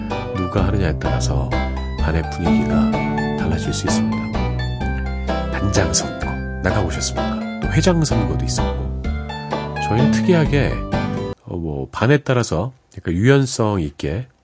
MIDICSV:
0, 0, Header, 1, 5, 480
1, 0, Start_track
1, 0, Key_signature, 0, "major"
1, 0, Tempo, 470588
1, 588, Time_signature, 3, 2, 24, 8
1, 11557, End_track
2, 0, Start_track
2, 0, Title_t, "Mandolin"
2, 0, Program_c, 0, 25
2, 101, Note_on_c, 0, 71, 85
2, 354, Note_off_c, 0, 71, 0
2, 359, Note_on_c, 0, 74, 94
2, 808, Note_off_c, 0, 74, 0
2, 1543, Note_on_c, 0, 84, 94
2, 1795, Note_off_c, 0, 84, 0
2, 1800, Note_on_c, 0, 83, 103
2, 2018, Note_off_c, 0, 83, 0
2, 2022, Note_on_c, 0, 81, 89
2, 2274, Note_off_c, 0, 81, 0
2, 2279, Note_on_c, 0, 79, 89
2, 2497, Note_off_c, 0, 79, 0
2, 2501, Note_on_c, 0, 78, 88
2, 2754, Note_off_c, 0, 78, 0
2, 2759, Note_on_c, 0, 76, 104
2, 2977, Note_off_c, 0, 76, 0
2, 2981, Note_on_c, 0, 78, 95
2, 3234, Note_off_c, 0, 78, 0
2, 3239, Note_on_c, 0, 81, 116
2, 3456, Note_off_c, 0, 81, 0
2, 3460, Note_on_c, 0, 79, 89
2, 3714, Note_off_c, 0, 79, 0
2, 3722, Note_on_c, 0, 77, 93
2, 3940, Note_off_c, 0, 77, 0
2, 3945, Note_on_c, 0, 81, 97
2, 4196, Note_off_c, 0, 81, 0
2, 4203, Note_on_c, 0, 84, 124
2, 4420, Note_off_c, 0, 84, 0
2, 4424, Note_on_c, 0, 83, 88
2, 4676, Note_off_c, 0, 83, 0
2, 4681, Note_on_c, 0, 81, 107
2, 4899, Note_off_c, 0, 81, 0
2, 4903, Note_on_c, 0, 79, 88
2, 5155, Note_off_c, 0, 79, 0
2, 5161, Note_on_c, 0, 77, 91
2, 5379, Note_off_c, 0, 77, 0
2, 5386, Note_on_c, 0, 76, 91
2, 5636, Note_off_c, 0, 76, 0
2, 5641, Note_on_c, 0, 74, 97
2, 5859, Note_off_c, 0, 74, 0
2, 5862, Note_on_c, 0, 76, 88
2, 6114, Note_off_c, 0, 76, 0
2, 6118, Note_on_c, 0, 77, 92
2, 6337, Note_off_c, 0, 77, 0
2, 6343, Note_on_c, 0, 79, 96
2, 7041, Note_off_c, 0, 79, 0
2, 7080, Note_on_c, 0, 77, 103
2, 7297, Note_off_c, 0, 77, 0
2, 7301, Note_on_c, 0, 76, 88
2, 7554, Note_off_c, 0, 76, 0
2, 7559, Note_on_c, 0, 77, 92
2, 7777, Note_off_c, 0, 77, 0
2, 7781, Note_on_c, 0, 79, 89
2, 8703, Note_off_c, 0, 79, 0
2, 9223, Note_on_c, 0, 77, 85
2, 9473, Note_off_c, 0, 77, 0
2, 9478, Note_on_c, 0, 81, 97
2, 9697, Note_off_c, 0, 81, 0
2, 9702, Note_on_c, 0, 83, 100
2, 9952, Note_off_c, 0, 83, 0
2, 9956, Note_on_c, 0, 80, 101
2, 10175, Note_off_c, 0, 80, 0
2, 10184, Note_on_c, 0, 81, 96
2, 10433, Note_off_c, 0, 81, 0
2, 10438, Note_on_c, 0, 82, 107
2, 10656, Note_off_c, 0, 82, 0
2, 10662, Note_on_c, 0, 83, 101
2, 10912, Note_off_c, 0, 83, 0
2, 10917, Note_on_c, 0, 74, 75
2, 11135, Note_off_c, 0, 74, 0
2, 11136, Note_on_c, 0, 79, 101
2, 11389, Note_off_c, 0, 79, 0
2, 11393, Note_on_c, 0, 83, 100
2, 11557, Note_off_c, 0, 83, 0
2, 11557, End_track
3, 0, Start_track
3, 0, Title_t, "Five-string banjo"
3, 0, Program_c, 1, 105
3, 114, Note_on_c, 1, 55, 64
3, 118, Note_on_c, 1, 59, 67
3, 119, Note_on_c, 1, 62, 64
3, 224, Note_off_c, 1, 55, 0
3, 225, Note_off_c, 1, 59, 0
3, 226, Note_off_c, 1, 62, 0
3, 1075, Note_on_c, 1, 55, 63
3, 1080, Note_on_c, 1, 60, 62
3, 1082, Note_on_c, 1, 64, 64
3, 1185, Note_off_c, 1, 55, 0
3, 1186, Note_off_c, 1, 60, 0
3, 1188, Note_off_c, 1, 64, 0
3, 1554, Note_on_c, 1, 55, 71
3, 1558, Note_on_c, 1, 60, 67
3, 1560, Note_on_c, 1, 64, 65
3, 1665, Note_off_c, 1, 55, 0
3, 1666, Note_off_c, 1, 60, 0
3, 1667, Note_off_c, 1, 64, 0
3, 2509, Note_on_c, 1, 57, 66
3, 2516, Note_on_c, 1, 62, 70
3, 2517, Note_off_c, 1, 62, 0
3, 2517, Note_on_c, 1, 62, 66
3, 2622, Note_off_c, 1, 57, 0
3, 2626, Note_off_c, 1, 62, 0
3, 2993, Note_on_c, 1, 57, 69
3, 2999, Note_on_c, 1, 62, 68
3, 3000, Note_off_c, 1, 62, 0
3, 3000, Note_on_c, 1, 62, 67
3, 3104, Note_off_c, 1, 57, 0
3, 3107, Note_off_c, 1, 62, 0
3, 3952, Note_on_c, 1, 55, 67
3, 3958, Note_on_c, 1, 59, 65
3, 3958, Note_on_c, 1, 62, 70
3, 4063, Note_off_c, 1, 55, 0
3, 4065, Note_off_c, 1, 59, 0
3, 4066, Note_off_c, 1, 62, 0
3, 4431, Note_on_c, 1, 55, 70
3, 4436, Note_on_c, 1, 59, 71
3, 4438, Note_on_c, 1, 62, 67
3, 4543, Note_off_c, 1, 55, 0
3, 4544, Note_off_c, 1, 59, 0
3, 4546, Note_off_c, 1, 62, 0
3, 5391, Note_on_c, 1, 55, 65
3, 5398, Note_on_c, 1, 60, 73
3, 5400, Note_on_c, 1, 64, 65
3, 5504, Note_off_c, 1, 55, 0
3, 5505, Note_off_c, 1, 60, 0
3, 5507, Note_off_c, 1, 64, 0
3, 5873, Note_on_c, 1, 55, 69
3, 5879, Note_on_c, 1, 60, 69
3, 5882, Note_on_c, 1, 64, 71
3, 5984, Note_off_c, 1, 55, 0
3, 5986, Note_off_c, 1, 60, 0
3, 5988, Note_off_c, 1, 64, 0
3, 6836, Note_on_c, 1, 55, 65
3, 6840, Note_on_c, 1, 60, 65
3, 6841, Note_on_c, 1, 64, 67
3, 6945, Note_off_c, 1, 55, 0
3, 6946, Note_off_c, 1, 60, 0
3, 6948, Note_off_c, 1, 64, 0
3, 7316, Note_on_c, 1, 55, 67
3, 7321, Note_on_c, 1, 60, 69
3, 7323, Note_on_c, 1, 64, 68
3, 7425, Note_off_c, 1, 55, 0
3, 7427, Note_off_c, 1, 60, 0
3, 7428, Note_off_c, 1, 64, 0
3, 8274, Note_on_c, 1, 55, 65
3, 8279, Note_on_c, 1, 59, 68
3, 8281, Note_on_c, 1, 62, 68
3, 8384, Note_off_c, 1, 55, 0
3, 8385, Note_off_c, 1, 59, 0
3, 8387, Note_off_c, 1, 62, 0
3, 8752, Note_on_c, 1, 55, 66
3, 8759, Note_on_c, 1, 59, 65
3, 8760, Note_on_c, 1, 62, 66
3, 8863, Note_off_c, 1, 55, 0
3, 8865, Note_off_c, 1, 59, 0
3, 8866, Note_off_c, 1, 62, 0
3, 9711, Note_on_c, 1, 57, 68
3, 9718, Note_on_c, 1, 62, 68
3, 9822, Note_off_c, 1, 57, 0
3, 9825, Note_off_c, 1, 62, 0
3, 10192, Note_on_c, 1, 57, 68
3, 10196, Note_on_c, 1, 62, 69
3, 10198, Note_off_c, 1, 62, 0
3, 10198, Note_on_c, 1, 62, 69
3, 10302, Note_off_c, 1, 57, 0
3, 10305, Note_off_c, 1, 62, 0
3, 11151, Note_on_c, 1, 55, 70
3, 11155, Note_on_c, 1, 59, 65
3, 11158, Note_on_c, 1, 62, 71
3, 11261, Note_off_c, 1, 55, 0
3, 11262, Note_off_c, 1, 59, 0
3, 11264, Note_off_c, 1, 62, 0
3, 11557, End_track
4, 0, Start_track
4, 0, Title_t, "Steel-string acoustic guitar"
4, 0, Program_c, 2, 25
4, 105, Note_on_c, 2, 47, 91
4, 564, Note_off_c, 2, 47, 0
4, 586, Note_on_c, 2, 48, 93
4, 1067, Note_on_c, 2, 47, 86
4, 1503, Note_off_c, 2, 48, 0
4, 1525, Note_off_c, 2, 47, 0
4, 1544, Note_on_c, 2, 48, 90
4, 2004, Note_off_c, 2, 48, 0
4, 2025, Note_on_c, 2, 50, 91
4, 2485, Note_off_c, 2, 50, 0
4, 2497, Note_on_c, 2, 50, 90
4, 2503, Note_on_c, 2, 57, 96
4, 2512, Note_on_c, 2, 62, 94
4, 2516, Note_on_c, 2, 66, 105
4, 2747, Note_off_c, 2, 66, 0
4, 2749, Note_off_c, 2, 50, 0
4, 2753, Note_off_c, 2, 57, 0
4, 2757, Note_off_c, 2, 62, 0
4, 2759, Note_on_c, 2, 66, 56
4, 2775, Note_on_c, 2, 62, 48
4, 2976, Note_off_c, 2, 66, 0
4, 2984, Note_off_c, 2, 62, 0
4, 2985, Note_on_c, 2, 50, 90
4, 2990, Note_on_c, 2, 57, 96
4, 2995, Note_on_c, 2, 62, 90
4, 3000, Note_on_c, 2, 66, 102
4, 3444, Note_off_c, 2, 50, 0
4, 3447, Note_off_c, 2, 57, 0
4, 3449, Note_off_c, 2, 62, 0
4, 3452, Note_off_c, 2, 66, 0
4, 3463, Note_on_c, 2, 43, 97
4, 3944, Note_on_c, 2, 45, 89
4, 4381, Note_off_c, 2, 43, 0
4, 4404, Note_off_c, 2, 45, 0
4, 4418, Note_on_c, 2, 47, 87
4, 4881, Note_off_c, 2, 47, 0
4, 4906, Note_on_c, 2, 48, 95
4, 5378, Note_on_c, 2, 52, 89
4, 5383, Note_on_c, 2, 55, 91
4, 5390, Note_on_c, 2, 60, 85
4, 5395, Note_on_c, 2, 64, 102
4, 5625, Note_off_c, 2, 64, 0
4, 5630, Note_off_c, 2, 52, 0
4, 5632, Note_off_c, 2, 55, 0
4, 5636, Note_off_c, 2, 60, 0
4, 5637, Note_on_c, 2, 64, 56
4, 5655, Note_on_c, 2, 60, 46
4, 5822, Note_off_c, 2, 48, 0
4, 5855, Note_off_c, 2, 64, 0
4, 5857, Note_on_c, 2, 52, 79
4, 5861, Note_off_c, 2, 60, 0
4, 5865, Note_on_c, 2, 55, 92
4, 5873, Note_on_c, 2, 60, 100
4, 5876, Note_on_c, 2, 64, 100
4, 6105, Note_off_c, 2, 64, 0
4, 6109, Note_off_c, 2, 52, 0
4, 6113, Note_off_c, 2, 55, 0
4, 6117, Note_off_c, 2, 60, 0
4, 6118, Note_on_c, 2, 64, 64
4, 6136, Note_on_c, 2, 60, 54
4, 6335, Note_off_c, 2, 64, 0
4, 6341, Note_on_c, 2, 48, 92
4, 6345, Note_off_c, 2, 60, 0
4, 6824, Note_on_c, 2, 47, 90
4, 7260, Note_off_c, 2, 48, 0
4, 7283, Note_off_c, 2, 47, 0
4, 7312, Note_on_c, 2, 45, 91
4, 7767, Note_off_c, 2, 45, 0
4, 7787, Note_on_c, 2, 43, 93
4, 8270, Note_on_c, 2, 47, 96
4, 8702, Note_off_c, 2, 43, 0
4, 8726, Note_off_c, 2, 47, 0
4, 8744, Note_on_c, 2, 48, 93
4, 9202, Note_off_c, 2, 48, 0
4, 9223, Note_on_c, 2, 50, 91
4, 9696, Note_on_c, 2, 47, 91
4, 10139, Note_off_c, 2, 50, 0
4, 10158, Note_off_c, 2, 47, 0
4, 10181, Note_on_c, 2, 45, 92
4, 10640, Note_off_c, 2, 45, 0
4, 10664, Note_on_c, 2, 43, 94
4, 11138, Note_on_c, 2, 50, 84
4, 11147, Note_on_c, 2, 55, 93
4, 11153, Note_on_c, 2, 59, 92
4, 11157, Note_on_c, 2, 67, 98
4, 11381, Note_off_c, 2, 67, 0
4, 11387, Note_off_c, 2, 50, 0
4, 11392, Note_off_c, 2, 55, 0
4, 11393, Note_on_c, 2, 67, 60
4, 11395, Note_off_c, 2, 59, 0
4, 11412, Note_on_c, 2, 59, 49
4, 11557, Note_off_c, 2, 43, 0
4, 11557, Note_off_c, 2, 59, 0
4, 11557, Note_off_c, 2, 67, 0
4, 11557, End_track
5, 0, Start_track
5, 0, Title_t, "Upright bass"
5, 0, Program_c, 3, 32
5, 0, Note_on_c, 3, 31, 92
5, 255, Note_off_c, 3, 31, 0
5, 583, Note_on_c, 3, 36, 91
5, 954, Note_off_c, 3, 36, 0
5, 1063, Note_on_c, 3, 35, 86
5, 1473, Note_off_c, 3, 35, 0
5, 1545, Note_on_c, 3, 36, 83
5, 1955, Note_off_c, 3, 36, 0
5, 2028, Note_on_c, 3, 38, 91
5, 2398, Note_off_c, 3, 38, 0
5, 2507, Note_on_c, 3, 35, 89
5, 2916, Note_off_c, 3, 35, 0
5, 2986, Note_on_c, 3, 33, 84
5, 3395, Note_off_c, 3, 33, 0
5, 3467, Note_on_c, 3, 31, 93
5, 3837, Note_off_c, 3, 31, 0
5, 3946, Note_on_c, 3, 33, 92
5, 4355, Note_off_c, 3, 33, 0
5, 4423, Note_on_c, 3, 35, 91
5, 4833, Note_off_c, 3, 35, 0
5, 4900, Note_on_c, 3, 36, 91
5, 6011, Note_off_c, 3, 36, 0
5, 6342, Note_on_c, 3, 36, 92
5, 7452, Note_off_c, 3, 36, 0
5, 7788, Note_on_c, 3, 31, 88
5, 8157, Note_off_c, 3, 31, 0
5, 8265, Note_on_c, 3, 35, 86
5, 8674, Note_off_c, 3, 35, 0
5, 8748, Note_on_c, 3, 36, 84
5, 9155, Note_off_c, 3, 36, 0
5, 9227, Note_on_c, 3, 38, 88
5, 10333, Note_off_c, 3, 38, 0
5, 10664, Note_on_c, 3, 31, 89
5, 11033, Note_off_c, 3, 31, 0
5, 11146, Note_on_c, 3, 33, 87
5, 11553, Note_off_c, 3, 33, 0
5, 11557, End_track
0, 0, End_of_file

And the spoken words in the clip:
누가 하느냐에 따라서 반의 분위기가 달라질 수 있습니다. 반장 선거 나가 보셨습니까? 또 회장 선거도 있었고 저희는 특이하게 어뭐 반에 따라서 약간 유연성 있게